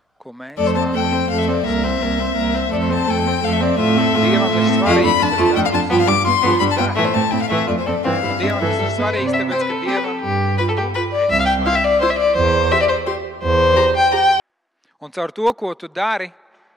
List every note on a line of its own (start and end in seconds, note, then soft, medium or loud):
0.57 0.90 F2 soft
0.57 0.79 A3 soft
0.57 0.77 A4 soft
0.57 0.68 D5 medium
0.67 0.75 C5 soft
0.75 0.96 C4 soft
0.75 0.97 C5 soft
0.75 0.82 A5 soft
0.94 1.26 F2 soft
0.94 1.13 A3 soft
0.94 1.15 A4 soft
0.94 1.29 G5 soft
1.12 1.30 C4 soft
1.12 1.30 C5 soft
1.30 1.61 F2 soft
1.30 1.50 A3 soft
1.30 1.50 A4 soft
1.30 1.40 F5 medium
1.38 1.49 E5 soft
1.48 1.65 C4 soft
1.48 1.66 C5 soft
1.48 1.65 D5 soft
1.64 1.97 C2 soft
1.64 1.85 A#3 soft
1.64 1.86 A#4 soft
1.64 2.72 E5 medium
1.84 2.03 C4 soft
1.84 2.04 C5 soft
2.01 2.33 C2 soft
2.01 2.21 A#3 soft
2.01 2.21 A#4 soft
2.19 2.37 C4 soft
2.19 2.36 C5 soft
2.36 2.68 C2 soft
2.36 2.56 A#3 soft
2.36 2.56 A#4 soft
2.54 2.71 C4 soft
2.54 2.71 C5 soft
2.72 3.04 F2 soft
2.72 2.92 A3 soft
2.72 2.92 A4 soft
2.72 2.76 D5 medium
2.82 2.93 C5 soft
2.90 3.09 C4 soft
2.90 3.10 C5 soft
2.90 3.12 A5 medium
3.07 3.40 F2 soft
3.07 3.28 A3 soft
3.07 3.29 A4 soft
3.07 3.45 G5 medium
3.27 3.43 C4 soft
3.27 3.43 C5 soft
3.44 3.75 F2 soft
3.44 3.63 A3 soft
3.44 3.63 A4 soft
3.44 3.54 F5 medium
3.53 3.64 E5 soft
3.61 3.79 C4 soft
3.61 3.78 C5 soft
3.61 3.79 D5 medium
3.79 4.10 A2 medium
3.79 3.98 A3 soft
3.79 3.99 F4 soft
3.79 4.83 E5 medium
3.97 4.18 C4 soft
3.97 4.17 A4 soft
4.15 4.46 A2 medium
4.15 4.35 A3 soft
4.15 4.35 F4 soft
4.33 4.50 C4 soft
4.33 4.50 A4 soft
4.50 4.81 A2 medium
4.50 4.70 A3 soft
4.50 4.69 F4 soft
4.68 4.85 C4 soft
4.68 4.85 A4 soft
4.86 4.93 F2 medium
4.86 5.02 F3 medium
4.86 5.02 A3 medium
4.86 4.98 F5 medium
4.96 5.03 D5 medium
5.02 5.10 F2 soft
5.02 5.11 A3 soft
5.02 5.09 D4 soft
5.02 5.24 B5 medium
5.19 5.28 F2 soft
5.19 5.29 D4 soft
5.19 5.26 F4 soft
5.19 5.55 A5 medium
5.37 5.46 F2 soft
5.37 5.54 F3 medium
5.37 5.54 A3 medium
5.55 5.63 F2 soft
5.55 5.63 A3 soft
5.55 5.62 D4 soft
5.55 5.59 G5 medium
5.65 5.69 F5 medium
5.72 5.81 F2 soft
5.72 5.81 D4 soft
5.72 5.79 F4 soft
5.72 5.81 A5 medium
5.89 5.99 G2 medium
5.89 6.07 F3 medium
5.89 6.06 B3 medium
5.89 6.00 G5 medium
6.00 6.09 F5 medium
6.07 6.16 G2 soft
6.07 6.15 G3 soft
6.07 6.14 D4 soft
6.07 6.26 D6 medium
6.25 6.33 G2 soft
6.25 6.34 B3 soft
6.25 6.32 F4 soft
6.25 6.59 C6 medium
6.42 6.50 G2 medium
6.42 6.60 F3 medium
6.42 6.59 B3 soft
6.60 6.69 G2 soft
6.60 6.68 G3 soft
6.60 6.68 D4 soft
6.60 6.64 B5 medium
6.71 6.77 A5 medium
6.78 6.87 G2 soft
6.78 6.87 B3 soft
6.78 6.86 F4 soft
6.78 6.85 G5 medium
6.95 7.04 A2 medium
6.95 7.14 E3 soft
6.95 7.13 A3 medium
6.95 7.06 E5 medium
7.04 7.15 C5 medium
7.14 7.23 A2 soft
7.14 7.22 A3 soft
7.14 7.22 C4 soft
7.14 7.32 A5 medium
7.31 7.40 A2 soft
7.31 7.40 C4 soft
7.31 7.39 E4 soft
7.31 7.41 G5 medium
7.42 7.49 F5 soft
7.50 7.58 A2 soft
7.50 7.68 E3 soft
7.50 7.66 A3 soft
7.50 7.67 E5 soft
7.67 7.77 F2 soft
7.67 7.76 A3 soft
7.67 7.75 F4 soft
7.67 7.72 D5 medium
7.78 7.88 C5 soft
7.86 7.95 F2 soft
7.86 7.95 C4 soft
7.86 7.94 A4 soft
7.86 8.05 D5 soft
8.04 8.13 G2 soft
8.04 8.23 E3 soft
8.04 8.22 C4 soft
8.04 8.44 F5 medium
8.23 8.32 G2 soft
8.23 8.31 G3 soft
8.23 8.31 E4 soft
8.42 8.50 G2 soft
8.42 8.50 C4 soft
8.42 8.46 D4 soft
8.42 8.98 E5 soft
8.53 8.61 C4 soft
8.61 8.69 G2 soft
8.61 8.78 E3 soft
8.61 8.78 A4 soft
8.79 8.87 G2 soft
8.79 8.87 G3 soft
8.79 8.86 A4 medium
8.98 9.05 G2 soft
8.98 9.05 B3 soft
8.98 9.17 B4 soft
9.16 9.47 C3 soft
9.16 9.25 C5 medium
9.27 9.30 D5 soft
9.34 9.41 E5 medium
9.51 9.60 C4 soft
9.51 9.63 C5 soft
9.51 9.59 G5 soft
9.61 9.71 B4 soft
9.70 9.87 A4 soft
9.87 9.95 C4 soft
9.87 9.98 G4 soft
9.87 9.96 G5 soft
9.97 10.06 B4 soft
10.04 10.21 A4 soft
10.21 10.54 G2 soft
10.21 10.57 G4 medium
10.58 10.67 F4 soft
10.58 10.62 B4 medium
10.58 10.66 B5 soft
10.69 10.72 A4 soft
10.77 10.84 G4 soft
10.94 11.04 F4 soft
10.94 11.02 B4 medium
10.94 11.02 B5 soft
11.12 11.30 D5 medium
11.30 11.59 C2 soft
11.30 11.39 E5 medium
11.40 11.44 F5 medium
11.46 11.53 G5 medium
11.66 11.74 E4 soft
11.66 11.77 F5 medium
11.66 11.74 C6 soft
11.76 11.86 E5 medium
11.85 12.01 D5 medium
12.01 12.10 E4 soft
12.01 12.12 C5 medium
12.01 12.10 C6 soft
12.10 12.18 E5 medium
12.18 12.35 D5 medium
12.36 12.66 E2 medium
12.36 12.73 C5 medium
12.71 12.80 G4 soft
12.71 12.80 E5 medium
12.71 12.79 C6 soft
12.82 12.85 D5 medium
12.88 12.96 C5 medium
13.06 13.14 G4 soft
13.06 13.15 C6 soft
13.42 13.72 E2 medium
13.42 13.91 C5 medium
13.76 13.84 G4 soft
13.76 13.84 A#5 medium
13.97 14.13 G5 medium
14.11 14.21 G4 soft
14.11 14.40 G5 medium
14.11 14.19 A#5 soft